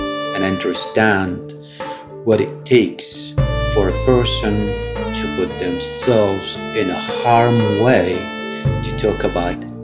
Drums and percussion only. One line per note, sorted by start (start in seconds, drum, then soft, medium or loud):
0.22 darbuka ka soft
0.75 darbuka tek medium
1.28 darbuka ka soft
1.80 darbuka tek medium
2.32 darbuka tek medium
2.85 darbuka ka soft
3.12 darbuka ka soft
3.38 darbuka dum medium
4.96 darbuka tek medium
5.50 darbuka ka soft
6.02 darbuka tek medium
6.55 darbuka ka soft
7.09 darbuka tek medium
7.60 darbuka tek medium
8.14 darbuka ka soft
8.39 darbuka ka soft
8.65 darbuka dum medium
9.17 darbuka ka soft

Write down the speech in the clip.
and understand what it takes for a person to put themselves in a harm way to talk about